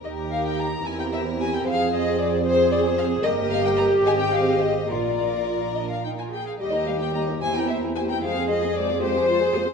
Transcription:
<<
  \new Staff \with { instrumentName = "Violin section" } { \time 6/8 \key ees \major \tempo 4. = 74 ees''8 f''16 g''16 bes''8 aes''16 g''16 e''8 aes''16 g''16 | f''8 ees''8 d''8 c''8 d''8 f''8 | ees''8 f''16 g''16 bes''8 aes''16 g''16 f''8 ees''8 | d''4. ees''16 f''16 g''16 aes''16 g''16 f''16 |
ees''8 f''16 g''16 bes''8 aes''16 g''16 e''8 aes''16 g''16 | f''8 ees''8 d''8 c''4. | }
  \new Staff \with { instrumentName = "Violin section" } { \time 6/8 \key ees \major bes'4. bes'4. | c''4. c''4. | ees''4. ees''4. | bes'2~ bes'8. r16 |
ees''16 bes'16 ees''16 bes'16 ees''16 bes'16 c''16 bes'16 c''16 bes'16 c''16 bes'16 | c''16 aes'16 c''16 aes'16 c''16 aes'16 c''16 aes'16 c''16 aes'16 c''16 aes'16 | }
  \new Staff \with { instrumentName = "Cello section" } { \time 6/8 \key ees \major g'4. e'4. | aes'4. aes'4. | g'2. | f'4. d'8 ees'16 f'16 aes'8 |
g'4. e'4. | aes'4. g'8 f'8 aes'8 | }
  \new Staff \with { instrumentName = "Viola section" } { \time 6/8 \key ees \major <ees' g'>4. <c' g'>4. | <c' aes'>4. <c' aes'>4. | <bes bes'>4. <c' aes'>4. | <bes f'>2~ <bes f'>8. r16 |
<g g'>16 <bes ees'>16 <g g'>16 <bes ees'>16 <g g'>16 <bes ees'>16 <bes g'>16 <c' e'>16 <bes g'>16 <c' e'>16 <bes g'>16 <c' e'>16 | <aes f'>16 <c' aes'>16 <aes f'>16 <c' aes'>16 <aes f'>16 <c' aes'>16 <aes f'>16 <c' aes'>16 <aes f'>16 <c' aes'>16 <aes f'>16 <c' aes'>16 | }
  \new Staff \with { instrumentName = "Double bass section" } { \clef bass \time 6/8 \key ees \major ees,4. e,4. | f,2. | g,,4. aes,,4. | bes,,2~ bes,,8 r8 |
ees,4. e,4. | f,2. | }
>>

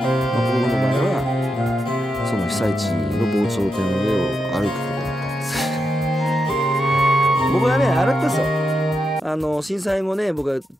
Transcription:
<<
  \new Staff \with { instrumentName = "Flute" } { \time 6/8 \key c \phrygian \tempo 4. = 65 c''4 e''8 f''8 g''16 aes''16 f''8 | e''2~ e''8 r8 | \key ees \mixolydian c''4 ees''8 f''8 aes''4 | g''4 bes''8 c'''8 des'''4 |
bes''8 aes''16 g''16 f''8 ees''4 g''8 | }
  \new Staff \with { instrumentName = "Violin" } { \time 6/8 \key c \phrygian g'4. f'4. | g'4. e'8 aes'8 bes'8 | \key ees \mixolydian ees''4. des''4. | c''4. bes'4.~ |
bes'4. bes'4. | }
  \new Staff \with { instrumentName = "Harpsichord" } { \time 6/8 \key c \phrygian <e' bes'>4. <f' aes'>4. | <c' c''>2. | \key ees \mixolydian <ees' c''>4. <bes f' bes'>4. | <bes ees' bes'>4. <bes ees' g'>4. |
<c' ees' aes'>4. <des' ees' g'>4. | }
  \new Staff \with { instrumentName = "Harpsichord" } { \clef bass \time 6/8 \key c \phrygian c8 bes,8 c8 des8 c8 bes,8 | c8 bes,8 aes,8 g,8 aes,8 bes,8 | \key ees \mixolydian c4. des4. | ees4. des4. |
c4. ees4. | }
  \new Staff \with { instrumentName = "Cello" } { \clef bass \time 6/8 \key c \phrygian c8 bes,8 c8 des8 c8 bes,8 | c8 bes,8 aes,8 g,8 aes,8 bes,8 | \key ees \mixolydian c4. des4. | ees4. des4. |
c4. ees4. | }
>>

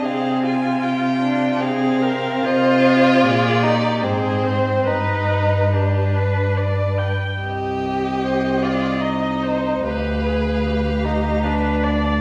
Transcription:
<<
  \new Staff \with { instrumentName = "Violin" } { \time 3/4 \key c \minor \tempo 4 = 73 f''8 aes''8 g''4 f''4 | ees''4 d''4 c''4 | b'2~ b'8. r16 | ees''2. |
f''2. | }
  \new Staff \with { instrumentName = "Viola" } { \time 3/4 \key c \minor aes'8 f'4. aes'8 bes'8 | c''4 aes'8 g'8 aes'8 c''8 | b'4 g'8 b'8 d''8 g''8 | r4 c''8 d''8 ees''8 c''8 |
g'8 aes'8 g'4 b'8 d''8 | }
  \new Staff \with { instrumentName = "Violin" } { \time 3/4 \key c \minor c'4 r8 d'8 c'4 | f'4. ees'8 c'4 | ees'4 d'4. r8 | g'4. f'8 ees'4 |
b'4. ees'8 d'4 | }
  \new Staff \with { instrumentName = "Cello" } { \clef bass \time 3/4 \key c \minor c2. | c4 bes,4 aes,4 | g,2~ g,8. r16 | c,2. |
d,2. | }
>>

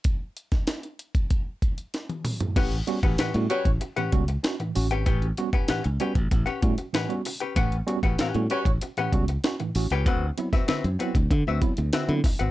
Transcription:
<<
  \new Staff \with { instrumentName = "Hollow-body jazz guitar" } { \time 4/4 \key a \mixolydian \tempo 4 = 96 r1 | <cis' g' b' fis''>16 r8 <cis' g' b' fis''>16 <cis' g' b' fis''>16 r16 <cis' g' b' g''>16 r8 <cis' g' b' fis''>16 r4 r16 <cis' g' b' g''>16 | <cis' g' b' g''>16 r8 <cis' g' b' fis''>16 <cis' g' b' fis''>16 r16 <cis' g' b' g''>16 r8 <cis' g' b' fis''>16 r8 <cis' g' b' fis''>16 r8 <cis' g' b' g''>16 | <cis' g' b' fis''>16 r8 <cis' g' b' fis''>16 <cis' g' b' fis''>16 r16 <cis' g' b' g''>16 r8 <cis' g' b' fis''>16 r4 r16 <cis' g' b' g''>16 |
<c' fis' b' fis''>16 r8 <c' fis' b' e''>16 <c' fis' b' e''>16 r16 <c' fis' b' fis''>16 r8 <c' fis' b' e''>16 r8 <c' fis' b' e''>16 r8 <c' fis' b' fis''>16 | }
  \new Staff \with { instrumentName = "Horn section" } { \time 4/4 \key a \mixolydian r1 | r4. <g fis' cis''>8 r2 | r1 | r4. <g fis' cis''>8 r2 |
r1 | }
  \new Staff \with { instrumentName = "Tine electric piano" } { \time 4/4 \key a \mixolydian r1 | <a, e>16 r16 <g b cis' fis'>16 r16 <a, e>16 <g b cis' fis'>16 r8 <cis' fis'>16 <a, e>16 <g b cis' fis'>16 r16 <cis' fis'>16 <a, e>16 <cis' fis'>16 r16 | <a, e>16 <cis' fis'>16 <g b cis' fis'>16 r16 <a, e>16 r16 <g b cis' fis'>16 <cis' fis'>16 <a, e>16 r16 <g b cis' fis'>16 <cis' fis'>16 <a, e>16 <g b cis' fis'>16 <cis' fis'>16 r16 | <a, e>16 r16 <g b cis' fis'>16 r16 <a, e>16 <g b cis' fis'>16 <cis' fis'>16 r16 <cis' fis'>16 <a, e>16 <g b cis' fis'>16 r16 <cis' fis'>16 <a, e>16 <cis' fis'>16 r16 |
d16 <c' e'>16 <fis b c' e'>16 r16 d16 r16 <fis b c' e'>16 <c' e'>16 d16 r16 <fis b c' e'>16 <c' e'>16 d16 <fis b c' e'>16 c'16 r16 | }
  \new Staff \with { instrumentName = "Fingered electric bass" } { \clef bass \time 4/4 \key a \mixolydian r1 | a,,8 r16 a,,16 r16 a,16 r16 a,,16 r8 cis,8 r8 a,,16 gis,,16 | a,,8 r8. cis,16 r16 a,,16 a,,16 r16 a,16 r4 r16 | a,,8 r16 a,,16 r16 a,16 r16 a,,16 r8 cis,8 r8 a,,16 cis,16 |
d,8 r8. fis,16 r16 d,16 d16 d,16 r16 d,16 r16 d16 r16 gis,,16 | }
  \new DrumStaff \with { instrumentName = "Drums" } \drummode { \time 4/4 <hh bd>8 hh16 <hh bd sn>16 <hh sn>16 hh16 hh16 <hh bd>16 <hh bd>8 <hh bd>16 hh16 <hh sn>16 <hh tommh>16 <hho toml>16 <hh tomfh>16 | <cymc hh bd>16 hh16 hh16 <hh bd>16 <hh sn>16 hh16 hh16 <hh bd>16 hh16 hh16 <hh bd>16 hh16 <hh sn>16 hh16 hho16 hh16 | <hh bd>16 hh16 hh16 <hh bd>16 <hh sn>16 hh16 hh16 <hh bd>16 <hh bd>16 hh16 <hh bd>16 hh16 <hh sn>16 hh16 hho16 hh16 | <hh bd>16 hh16 hh16 <hh bd>16 <hh sn>16 hh16 hh16 <hh bd>16 hh16 hh16 <hh bd>16 hh16 <hh sn>16 hh16 hho16 hh16 |
<hh bd>8 hh16 <hh bd sn>16 <hh sn>16 hh16 hh16 <hh bd>16 <hh bd>8 <hh bd>16 hh16 <hh sn>16 hh16 <hho bd sn>16 hh16 | }
>>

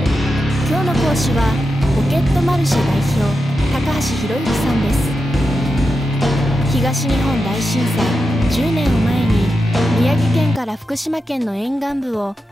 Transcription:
<<
  \new Staff \with { instrumentName = "Distorted electric guitar" } { \clef bass \time 4/4 \key cis \minor \tempo 4 = 68 <cis, gis, cis>4. <cis, gis, cis>2~ <cis, gis, cis>8 | <cis, gis, cis>4. <cis, gis, cis>2~ <cis, gis, cis>8 | <a, e a>4. <a, e a>2~ <a, e a>8 | }
  \new Staff \with { instrumentName = "Distorted electric guitar" } { \clef bass \time 4/4 \key cis \minor <cis, gis, cis>1 | <cis, gis, cis>1 | <a, e a>1 | }
  \new Staff \with { instrumentName = "Picked electric bass" } { \clef bass \time 4/4 \key cis \minor cis,,4 gis,,4 b,,4 gis,,4 | cis,,4 gis,,4 b,,4 gis,,4 | a,,4 e,4 fis,4 e,4 | }
  \new DrumStaff \with { instrumentName = "Drums" } \drummode { \time 4/4 <cymc bd>8 hho8 <hho sn>8 <hho bd>8 <hho bd>8 <hho bd>8 <hho sn>8 hho8 | <hho bd>8 hho8 <hho sn>8 <hho bd>8 <hho bd>8 <hho bd>8 <hho sn>8 hho8 | <hho bd>8 hho16 sn16 <hho sn>8 <hho bd>8 <hho bd>8 <hho bd>8 <hho sn>8 hho8 | }
>>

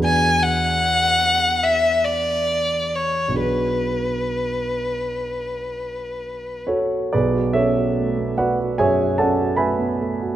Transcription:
<<
  \new Staff \with { instrumentName = "Violin" } { \time 4/4 \key b \dorian \tempo 4 = 72 gis''8 fis''4. e''8 d''4 cis''8 | b'2.~ b'8 r8 | r1 | }
  \new Staff \with { instrumentName = "Grand piano" } { \time 4/4 \key b \dorian << { r1 | r2. r8 <fis' a' cis''>8 | <gis' b' d''>8 <a' cis'' e''>4 <fis' b' d'' fis''>8 <gis' cis'' e'' gis''>8 <a' d'' fis'' a''>8 <b' e'' gis'' b''>4 | } \\ { <e, d' fis' gis' b'>1 | <b,, d' fis' gis' b'>1 | b,,16 fis'16 cis'16 fis'16 a16 b16 a16 fis'16 fis,16 fis'16 cis'16 fis'16 a16 b16 a16 fis'16 | } >> }
>>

